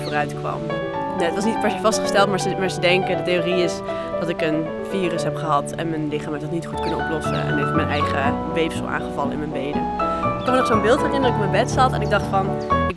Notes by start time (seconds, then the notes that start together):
Already playing: D3 A3 D4 F#4 A4
0.10 A3
0.22 D3
0.34 F#4
0.46 D4
0.58 A3
0.70 E3 C#5
0.82 G4
0.94 C#4 A5
1.07 G3
1.19 E3 G5
1.31 G4
1.43 C#4 A5
1.56 G3 G5
1.67 F#3 F#5
1.81 F#4
1.92 C#4 D5
2.04 A3 C#5
2.16 D3 B4
2.29 F#4
2.40 B3 G5
2.54 D4
2.65 D3 F#5
2.78 F#4
2.89 B3 G5
3.02 D4 F#5
3.14 E3 E5
3.27 G4
3.38 E4 D5
3.52 B3 E5
3.63 G3 G4
3.77 G4
3.88 E4 E5
4.01 B3
4.13 G3 D5
4.27 G4
4.39 E4 E5
4.52 B3 D5
4.66 A3 C#5
4.79 G4
4.90 E4 B4
5.03 A3 C#5
5.16 D3 D5
5.31 F#4
5.44 D4
5.59 A3
5.71 D3
5.84 F#4
5.96 D4
6.10 A3
6.23 D3
6.35 F#4
6.47 D4
6.62 A3
6.73 D2 D3 A4 A5
6.99 A3 D4 F#4 F#5 F#6
7.24 D2 D3 E5 E6
7.49 A3 D4 F#4 F#6
7.62 E6
7.75 F#1 F#2 D5 D6
8.00 A3 D4 F#4 C#5 C#6
8.24 B1 B2 B4 F#5 B5
8.50 B3 D4 F#4
8.75 B1 B2
8.99 B3 D4 F#4
9.24 B1 B2
9.51 B3 D4 F#4
9.73 B1 B2 G#4 G#5
9.99 B3 D4 E4 E5 E6
10.23 B1 B2 D5 D6
10.48 B3 D4 E4 E6
10.61 D6
10.72 C#2 C#3 C#5 C#6
10.98 A3 C#4 E4 B4 B5
11.22 D1 D2 A4 F#5 A5
11.48 A3 D4 F#4
11.71 D1 D2
11.97 A3 D4 F#4
12.22 D1 D2
12.47 A3 D4 F#4
12.70 E1 E2 C#5 C#6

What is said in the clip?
vooruit kwam. Nee, het was niet per se vastgesteld, maar ze, maar ze denken, de theorie is dat ik een virus heb gehad en mijn lichaam heeft dat niet goed kunnen oplossen en heeft mijn eigen weefsel aangevallen in mijn benen. Ik kan me nog zo'n beeld herinneren dat ik op mijn bed zat en ik dacht van, ik